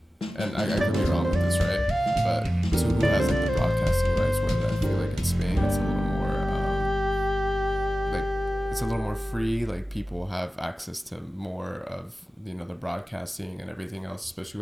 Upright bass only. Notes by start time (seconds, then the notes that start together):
0.76 G2
1.04 E2
1.32 F2
1.60 G2
1.88 C3
2.16 A2
2.44 F2
2.72 E2
3.00 D2
3.29 C2
3.57 A1
3.86 F1
4.16 G1
4.48 A1
4.81 G1
5.18 F1
5.57 G1